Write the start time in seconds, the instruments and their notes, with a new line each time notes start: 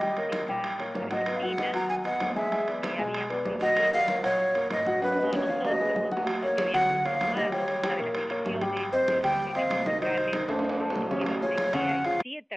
Already playing: upright bass D#2, flute D#5
0.01 grand piano G3 G4 G5, high conga, high timbale
0.17 grand piano A#3 A#4 C#5, high conga, high timbale
0.32 high conga, high timbale, low timbale
0.48 upright bass A#1, grand piano G3 G4 G5, high conga
0.64 high conga, high timbale
0.80 grand piano A#3 A#4 C#5, high conga, high timbale
0.95 upright bass G#1, grand piano A#3 A#4 C#5, high conga, low timbale
1.11 grand piano F#3 F#4 F#5, flute D#5, high conga, high timbale
1.26 grand piano B3 B4 D#5, high conga, high timbale
1.35 flute F5
1.42 grand piano F#3 F#4 F#5, flute F#5, high conga
1.58 grand piano B3 B4 D#5, high conga, high timbale, low timbale
1.73 upright bass D#2, grand piano F#3 F#4 F#5, flute A#5, high conga, high timbale
1.89 flute G#5, high conga
2.05 grand piano B3 B4 D#5, flute F#5, high conga, high timbale
2.20 upright bass E2, high conga, high timbale, low timbale
2.36 grand piano G#3 G#4 G#5, flute E5, high conga
2.52 grand piano G#3 G#4 G#5, high conga, high timbale
2.68 grand piano B3 B4 D5, high conga, high timbale
2.83 high conga, high timbale, low timbale
2.98 upright bass B1, grand piano G#3 G#4 G#5, high conga
3.14 high conga, high timbale
3.30 grand piano B3 B4 D5, high conga, high timbale
3.45 upright bass D#2, grand piano B3 B4 D5, high conga, low timbale
3.61 grand piano F#3 F#4 F#5, flute D#5, high conga, high timbale
3.77 grand piano A#3 A#4 C#5, high conga, high timbale
3.92 grand piano F#3 F#4 F#5, flute F5, high conga
4.08 grand piano A#3 A#4 C#5, high conga, high timbale, low timbale
4.23 upright bass A#1, grand piano F#3 F#4 F#5, flute C#5, high conga, high timbale
4.40 high conga
4.55 grand piano A#3 A#4 C#5, high conga, high timbale
4.70 upright bass G#1, flute D#5, high conga, high timbale, low timbale
4.86 grand piano F#3 F#4 F#5, high conga
5.02 grand piano F#3 F#4 F#5, flute B4, high conga, high timbale
5.13 high timbale
5.17 grand piano B3 B4 D#5, high conga
5.23 low timbale
5.33 flute C#5, high conga, high timbale
5.48 upright bass C#2, grand piano F3 F4 F5, high conga
5.64 flute D#5, high conga, low timbale
5.80 grand piano G#3 G#4 B4, high conga
5.85 low timbale
5.95 upright bass F#2, grand piano G#3 G#4 B4, high conga
6.11 grand piano F#3 F#4 F#5, high conga
6.17 low timbale
6.27 high conga, high timbale
6.42 grand piano A#3 A#4 C#5, flute C#5, high conga
6.58 high conga, high timbale, low timbale
6.73 upright bass C#2, grand piano F#3 F#4 F#5, flute F#5, high conga, low conga, high timbale
6.90 high conga, low conga
7.05 grand piano A#3 A#4 C#5, flute F5, high conga, high timbale
7.20 upright bass D#2, high conga, high timbale, low timbale
7.36 grand piano G3 G4 G5, flute D#5, high conga
7.51 grand piano G3 G4 G5, flute C#5, high conga, high timbale
7.68 high conga, high timbale
7.83 grand piano G3 G4 G5, high conga, high timbale, low timbale
7.98 upright bass A#1, grand piano A#3 A#4 C#5, high conga
8.15 high conga, high timbale
8.30 grand piano A#3 A#4 C#5, high conga, high timbale
8.45 upright bass G#1, high conga, low timbale
8.61 grand piano G3 G4 G5, high conga, high timbale
8.77 high conga, high timbale
8.93 grand piano C4 C5 D#5, flute C5, high conga
9.08 high conga, high timbale, low timbale
9.23 upright bass D#2, grand piano G3 G4 G5, flute G5, high conga, low conga, high timbale
9.40 high conga
9.55 grand piano C4 C5 D#5, flute F5, high conga, high timbale
9.70 upright bass C2, high conga, high timbale, low timbale
9.86 grand piano D#3 D#4 D#5, flute D#5, high conga
10.02 grand piano D#3 D#4 D#5, flute C5, high conga, high timbale
10.17 high conga, high timbale
10.33 grand piano D#3 D#4 D#5, high conga, high timbale, low timbale
10.48 upright bass F2, grand piano A3 A4 C5, high conga, high timbale
10.59 high timbale
10.65 high conga
10.69 high timbale
10.80 grand piano A3 A4 C5, high conga
10.90 low timbale
10.95 upright bass A#1, high conga
11.01 low timbale
11.11 grand piano C#3 C#4 C#5, high conga, low timbale
11.21 low timbale
11.26 high conga, high timbale
11.42 grand piano F3 F4 G#4, flute C#5, high conga
11.58 high conga, high timbale, low timbale
11.73 upright bass F2, grand piano C#3 C#4 C#5, flute F#5, high conga, low conga, high timbale
11.89 high conga, low conga
12.04 grand piano F3 F4 G#4, flute F5, high conga, high timbale